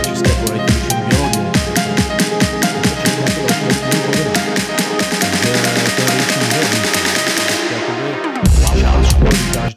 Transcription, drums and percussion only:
0.04 closed hi-hat medium
0.25 kick loud
0.25 snare medium
0.47 closed hi-hat medium
0.69 kick medium
0.69 snare medium
0.90 closed hi-hat medium
1.12 kick medium
1.12 snare medium
1.33 closed hi-hat medium
1.55 kick loud
1.55 snare medium
1.76 snare medium
1.76 closed hi-hat medium
1.98 kick medium
1.98 snare medium
2.20 snare medium
2.20 closed hi-hat medium
2.41 kick medium
2.41 snare medium
2.63 snare medium
2.63 closed hi-hat medium
2.84 kick loud
2.84 snare medium
3.06 snare medium
3.06 closed hi-hat medium
3.28 kick medium
3.28 snare medium
3.49 snare medium
3.49 closed hi-hat medium
3.71 kick loud
3.71 snare medium
3.92 snare medium
3.92 closed hi-hat medium
4.14 kick medium
4.14 snare medium
4.35 snare medium
4.35 closed hi-hat medium
4.57 kick medium
4.57 snare medium
4.79 snare medium
4.79 closed hi-hat medium
5.00 kick loud
5.00 snare medium
5.12 snare medium
5.22 snare medium
5.22 closed hi-hat medium
5.33 snare medium
5.43 kick loud
5.43 snare medium
5.55 snare medium
5.65 snare loud
5.65 closed hi-hat medium
5.76 snare medium
5.87 kick loud
5.87 snare loud
5.98 snare medium
6.08 snare loud
6.08 closed hi-hat medium
6.20 snare medium
6.30 kick loud
6.30 snare loud
6.41 snare medium
6.51 snare loud
6.51 closed hi-hat medium
6.63 snare medium
6.73 kick loud
6.73 snare loud
6.84 snare medium
6.94 snare loud
6.94 closed hi-hat medium
7.06 snare loud
7.16 kick loud
7.16 snare loud
7.28 snare medium
7.38 snare loud
7.38 closed hi-hat medium
7.49 snare loud
8.24 high tom medium
8.36 mid tom medium
8.46 kick loud
8.46 crash loud
8.67 closed hi-hat medium
9.10 kick medium
9.10 closed hi-hat medium
9.32 snare loud
9.53 closed hi-hat medium

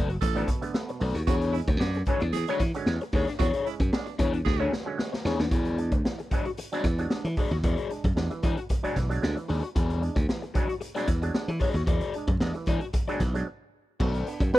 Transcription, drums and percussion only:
0.09 closed hi-hat soft
0.21 kick loud
0.21 closed hi-hat loud
0.36 closed hi-hat medium
0.48 kick medium
0.48 closed hi-hat medium
0.62 closed hi-hat medium
0.74 snare loud
0.89 closed hi-hat soft
1.00 open hi-hat medium
1.15 closed hi-hat soft
1.27 kick loud
1.27 closed hi-hat medium
1.41 closed hi-hat medium
1.54 closed hi-hat medium
1.68 kick loud
1.68 closed hi-hat soft
1.81 snare loud
1.94 closed hi-hat medium
2.06 kick medium
2.06 closed hi-hat medium
2.20 closed hi-hat soft
2.33 closed hi-hat medium
2.47 closed hi-hat medium
2.60 kick medium
2.60 snare soft
2.60 closed hi-hat medium
2.74 closed hi-hat medium
2.86 snare medium
3.01 closed hi-hat soft
3.12 kick medium
3.12 open hi-hat medium
3.27 snare soft
3.27 closed hi-hat soft
3.40 kick loud
3.40 closed hi-hat medium
3.53 closed hi-hat medium
3.66 closed hi-hat medium
3.80 kick medium
3.80 closed hi-hat soft
3.93 snare loud
4.06 closed hi-hat soft
4.19 kick loud
4.19 closed hi-hat medium
4.33 closed hi-hat soft
4.46 kick medium
4.46 snare medium
4.73 snare medium
4.99 snare medium
5.14 snare medium
5.25 snare medium
5.39 snare loud
5.51 kick loud
5.51 closed hi-hat medium
5.65 closed hi-hat medium
5.78 closed hi-hat medium
5.92 kick loud
5.92 closed hi-hat soft
6.05 snare loud
6.19 closed hi-hat soft
6.31 kick medium
6.31 closed hi-hat medium
6.45 closed hi-hat soft
6.57 closed hi-hat medium
6.72 closed hi-hat medium
6.84 kick medium
6.84 snare soft
6.84 closed hi-hat medium
6.98 closed hi-hat medium
7.10 snare loud
7.25 closed hi-hat medium
7.36 kick medium
7.36 open hi-hat medium
7.51 snare soft
7.51 closed hi-hat soft
7.63 kick loud
7.63 closed hi-hat medium
7.77 closed hi-hat soft
7.90 closed hi-hat medium
8.04 kick loud
8.04 closed hi-hat soft
8.17 snare loud
8.31 closed hi-hat soft
8.43 kick loud
8.43 closed hi-hat medium
8.57 closed hi-hat soft
8.69 kick medium
8.69 closed hi-hat medium
8.84 closed hi-hat medium
8.96 kick medium
8.96 snare soft
8.96 closed hi-hat medium
9.11 closed hi-hat medium
9.23 snare loud
9.37 closed hi-hat medium
9.49 open hi-hat medium
9.64 closed hi-hat soft
9.76 kick loud
9.76 closed hi-hat medium
9.90 closed hi-hat medium
10.03 closed hi-hat medium
10.16 kick medium
10.16 closed hi-hat soft
10.29 snare loud
10.43 closed hi-hat soft
10.55 kick loud
10.55 closed hi-hat medium
10.69 closed hi-hat soft
10.81 closed hi-hat medium
10.96 closed hi-hat medium
11.07 kick medium
11.07 snare soft
11.07 closed hi-hat medium
11.22 closed hi-hat medium
11.34 snare loud
11.48 closed hi-hat soft
11.59 kick medium
11.59 open hi-hat medium
11.75 snare soft
11.75 closed hi-hat medium
11.87 kick loud
11.87 closed hi-hat medium
12.01 closed hi-hat medium
12.13 closed hi-hat medium
12.27 kick loud
12.27 closed hi-hat soft
12.40 snare loud
12.54 closed hi-hat soft
12.66 kick medium
12.66 closed hi-hat medium
12.81 closed hi-hat soft
12.93 kick medium
12.93 closed hi-hat medium
13.09 closed hi-hat medium
13.20 kick medium
13.20 snare soft
13.20 closed hi-hat medium
13.35 closed hi-hat medium
14.00 kick loud
14.00 crash medium
14.14 closed hi-hat medium
14.27 closed hi-hat medium
14.40 kick medium
14.40 closed hi-hat soft
14.54 snare loud

